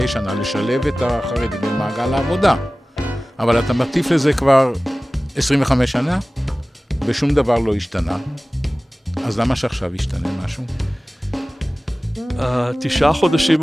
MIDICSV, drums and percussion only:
0, 0, Header, 1, 2, 480
1, 0, Start_track
1, 0, Tempo, 539084
1, 14, Time_signature, 4, 2, 24, 8
1, 12077, End_track
2, 0, Start_track
2, 0, Title_t, "Drums"
2, 6, Note_on_c, 9, 42, 78
2, 11, Note_on_c, 9, 36, 113
2, 95, Note_off_c, 9, 42, 0
2, 100, Note_off_c, 9, 36, 0
2, 256, Note_on_c, 9, 42, 56
2, 345, Note_off_c, 9, 42, 0
2, 386, Note_on_c, 9, 42, 53
2, 475, Note_off_c, 9, 42, 0
2, 490, Note_on_c, 9, 38, 95
2, 579, Note_off_c, 9, 38, 0
2, 627, Note_on_c, 9, 42, 32
2, 717, Note_off_c, 9, 42, 0
2, 733, Note_on_c, 9, 42, 67
2, 735, Note_on_c, 9, 36, 93
2, 822, Note_off_c, 9, 42, 0
2, 825, Note_off_c, 9, 36, 0
2, 868, Note_on_c, 9, 42, 46
2, 957, Note_off_c, 9, 42, 0
2, 973, Note_on_c, 9, 42, 70
2, 974, Note_on_c, 9, 36, 76
2, 1062, Note_off_c, 9, 42, 0
2, 1063, Note_off_c, 9, 36, 0
2, 1211, Note_on_c, 9, 42, 66
2, 1213, Note_on_c, 9, 36, 102
2, 1300, Note_off_c, 9, 42, 0
2, 1302, Note_off_c, 9, 36, 0
2, 1348, Note_on_c, 9, 42, 47
2, 1437, Note_off_c, 9, 42, 0
2, 1452, Note_on_c, 9, 38, 127
2, 1541, Note_off_c, 9, 38, 0
2, 1687, Note_on_c, 9, 46, 70
2, 1776, Note_off_c, 9, 46, 0
2, 1829, Note_on_c, 9, 42, 50
2, 1918, Note_off_c, 9, 42, 0
2, 1935, Note_on_c, 9, 36, 99
2, 1940, Note_on_c, 9, 49, 82
2, 1942, Note_on_c, 9, 38, 98
2, 2024, Note_off_c, 9, 36, 0
2, 2029, Note_off_c, 9, 49, 0
2, 2031, Note_off_c, 9, 38, 0
2, 2176, Note_on_c, 9, 36, 110
2, 2186, Note_on_c, 9, 38, 103
2, 2265, Note_off_c, 9, 36, 0
2, 2275, Note_off_c, 9, 38, 0
2, 2655, Note_on_c, 9, 36, 105
2, 2661, Note_on_c, 9, 38, 106
2, 2744, Note_off_c, 9, 36, 0
2, 2750, Note_off_c, 9, 38, 0
2, 3136, Note_on_c, 9, 36, 105
2, 3142, Note_on_c, 9, 49, 89
2, 3144, Note_on_c, 9, 38, 104
2, 3225, Note_off_c, 9, 36, 0
2, 3231, Note_off_c, 9, 49, 0
2, 3233, Note_off_c, 9, 38, 0
2, 3378, Note_on_c, 9, 38, 92
2, 3467, Note_off_c, 9, 38, 0
2, 3508, Note_on_c, 9, 38, 82
2, 3597, Note_off_c, 9, 38, 0
2, 3614, Note_on_c, 9, 38, 108
2, 3703, Note_off_c, 9, 38, 0
2, 3746, Note_on_c, 9, 38, 88
2, 3835, Note_off_c, 9, 38, 0
2, 3850, Note_on_c, 9, 42, 74
2, 3851, Note_on_c, 9, 36, 97
2, 3939, Note_off_c, 9, 42, 0
2, 3940, Note_off_c, 9, 36, 0
2, 4087, Note_on_c, 9, 42, 51
2, 4176, Note_off_c, 9, 42, 0
2, 4224, Note_on_c, 9, 42, 44
2, 4313, Note_off_c, 9, 42, 0
2, 4329, Note_on_c, 9, 38, 93
2, 4418, Note_off_c, 9, 38, 0
2, 4470, Note_on_c, 9, 42, 35
2, 4559, Note_off_c, 9, 42, 0
2, 4575, Note_on_c, 9, 42, 62
2, 4576, Note_on_c, 9, 36, 77
2, 4664, Note_off_c, 9, 42, 0
2, 4665, Note_off_c, 9, 36, 0
2, 4711, Note_on_c, 9, 42, 41
2, 4800, Note_off_c, 9, 42, 0
2, 4814, Note_on_c, 9, 36, 83
2, 4816, Note_on_c, 9, 42, 68
2, 4903, Note_off_c, 9, 36, 0
2, 4905, Note_off_c, 9, 42, 0
2, 5056, Note_on_c, 9, 36, 86
2, 5057, Note_on_c, 9, 42, 55
2, 5145, Note_off_c, 9, 36, 0
2, 5146, Note_off_c, 9, 42, 0
2, 5190, Note_on_c, 9, 42, 43
2, 5279, Note_off_c, 9, 42, 0
2, 5291, Note_on_c, 9, 38, 111
2, 5380, Note_off_c, 9, 38, 0
2, 5528, Note_on_c, 9, 42, 61
2, 5617, Note_off_c, 9, 42, 0
2, 5663, Note_on_c, 9, 42, 43
2, 5666, Note_on_c, 9, 38, 30
2, 5752, Note_off_c, 9, 42, 0
2, 5755, Note_off_c, 9, 38, 0
2, 5765, Note_on_c, 9, 42, 74
2, 5771, Note_on_c, 9, 36, 91
2, 5854, Note_off_c, 9, 42, 0
2, 5860, Note_off_c, 9, 36, 0
2, 5899, Note_on_c, 9, 42, 31
2, 5988, Note_off_c, 9, 42, 0
2, 6008, Note_on_c, 9, 42, 54
2, 6097, Note_off_c, 9, 42, 0
2, 6148, Note_on_c, 9, 42, 47
2, 6150, Note_on_c, 9, 36, 91
2, 6237, Note_off_c, 9, 42, 0
2, 6239, Note_off_c, 9, 36, 0
2, 6247, Note_on_c, 9, 38, 96
2, 6336, Note_off_c, 9, 38, 0
2, 6496, Note_on_c, 9, 36, 86
2, 6496, Note_on_c, 9, 42, 64
2, 6585, Note_off_c, 9, 36, 0
2, 6585, Note_off_c, 9, 42, 0
2, 6630, Note_on_c, 9, 42, 41
2, 6719, Note_off_c, 9, 42, 0
2, 6733, Note_on_c, 9, 42, 71
2, 6735, Note_on_c, 9, 36, 66
2, 6822, Note_off_c, 9, 42, 0
2, 6824, Note_off_c, 9, 36, 0
2, 6869, Note_on_c, 9, 42, 30
2, 6958, Note_off_c, 9, 42, 0
2, 6980, Note_on_c, 9, 42, 53
2, 7069, Note_off_c, 9, 42, 0
2, 7108, Note_on_c, 9, 42, 47
2, 7113, Note_on_c, 9, 36, 77
2, 7197, Note_off_c, 9, 42, 0
2, 7202, Note_off_c, 9, 36, 0
2, 7216, Note_on_c, 9, 38, 114
2, 7305, Note_off_c, 9, 38, 0
2, 7455, Note_on_c, 9, 42, 65
2, 7544, Note_off_c, 9, 42, 0
2, 7592, Note_on_c, 9, 42, 44
2, 7681, Note_off_c, 9, 42, 0
2, 7694, Note_on_c, 9, 42, 72
2, 7695, Note_on_c, 9, 36, 102
2, 7783, Note_off_c, 9, 42, 0
2, 7784, Note_off_c, 9, 36, 0
2, 7827, Note_on_c, 9, 42, 29
2, 7916, Note_off_c, 9, 42, 0
2, 7939, Note_on_c, 9, 42, 51
2, 8028, Note_off_c, 9, 42, 0
2, 8063, Note_on_c, 9, 42, 48
2, 8152, Note_off_c, 9, 42, 0
2, 8164, Note_on_c, 9, 38, 88
2, 8253, Note_off_c, 9, 38, 0
2, 8408, Note_on_c, 9, 42, 61
2, 8417, Note_on_c, 9, 36, 82
2, 8497, Note_off_c, 9, 42, 0
2, 8506, Note_off_c, 9, 36, 0
2, 8549, Note_on_c, 9, 42, 41
2, 8638, Note_off_c, 9, 42, 0
2, 8657, Note_on_c, 9, 36, 76
2, 8657, Note_on_c, 9, 42, 74
2, 8746, Note_off_c, 9, 36, 0
2, 8746, Note_off_c, 9, 42, 0
2, 8889, Note_on_c, 9, 42, 61
2, 8896, Note_on_c, 9, 36, 92
2, 8979, Note_off_c, 9, 42, 0
2, 8985, Note_off_c, 9, 36, 0
2, 9025, Note_on_c, 9, 42, 45
2, 9114, Note_off_c, 9, 42, 0
2, 9127, Note_on_c, 9, 38, 107
2, 9216, Note_off_c, 9, 38, 0
2, 9263, Note_on_c, 9, 42, 35
2, 9352, Note_off_c, 9, 42, 0
2, 9371, Note_on_c, 9, 42, 58
2, 9460, Note_off_c, 9, 42, 0
2, 9511, Note_on_c, 9, 42, 43
2, 9514, Note_on_c, 9, 38, 29
2, 9600, Note_off_c, 9, 42, 0
2, 9603, Note_off_c, 9, 38, 0
2, 9611, Note_on_c, 9, 42, 78
2, 9616, Note_on_c, 9, 36, 103
2, 9700, Note_off_c, 9, 42, 0
2, 9705, Note_off_c, 9, 36, 0
2, 9860, Note_on_c, 9, 42, 58
2, 9949, Note_off_c, 9, 42, 0
2, 9990, Note_on_c, 9, 42, 45
2, 10079, Note_off_c, 9, 42, 0
2, 10092, Note_on_c, 9, 38, 100
2, 10182, Note_off_c, 9, 38, 0
2, 10231, Note_on_c, 9, 42, 33
2, 10320, Note_off_c, 9, 42, 0
2, 10339, Note_on_c, 9, 42, 67
2, 10340, Note_on_c, 9, 36, 76
2, 10428, Note_off_c, 9, 42, 0
2, 10429, Note_off_c, 9, 36, 0
2, 10473, Note_on_c, 9, 42, 39
2, 10563, Note_off_c, 9, 42, 0
2, 10575, Note_on_c, 9, 42, 63
2, 10577, Note_on_c, 9, 36, 81
2, 10664, Note_off_c, 9, 42, 0
2, 10666, Note_off_c, 9, 36, 0
2, 10707, Note_on_c, 9, 42, 33
2, 10796, Note_off_c, 9, 42, 0
2, 10818, Note_on_c, 9, 42, 56
2, 10907, Note_off_c, 9, 42, 0
2, 10952, Note_on_c, 9, 42, 42
2, 10955, Note_on_c, 9, 36, 90
2, 11041, Note_off_c, 9, 42, 0
2, 11044, Note_off_c, 9, 36, 0
2, 11057, Note_on_c, 9, 36, 102
2, 11057, Note_on_c, 9, 49, 88
2, 11146, Note_off_c, 9, 36, 0
2, 11146, Note_off_c, 9, 49, 0
2, 11535, Note_on_c, 9, 42, 85
2, 11536, Note_on_c, 9, 36, 119
2, 11624, Note_off_c, 9, 42, 0
2, 11625, Note_off_c, 9, 36, 0
2, 11677, Note_on_c, 9, 42, 37
2, 11766, Note_off_c, 9, 42, 0
2, 11786, Note_on_c, 9, 42, 61
2, 11875, Note_off_c, 9, 42, 0
2, 11920, Note_on_c, 9, 42, 49
2, 12009, Note_off_c, 9, 42, 0
2, 12018, Note_on_c, 9, 38, 100
2, 12077, Note_off_c, 9, 38, 0
2, 12077, End_track
0, 0, End_of_file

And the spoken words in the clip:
ישנה לשלב את החרדים במעגל העבודה. אבל אתה מטיף לזה כבר 25 שנה, ושום דבר לא השתנה. אז למה שעכשיו ישתנה משהו? התשעה חודשים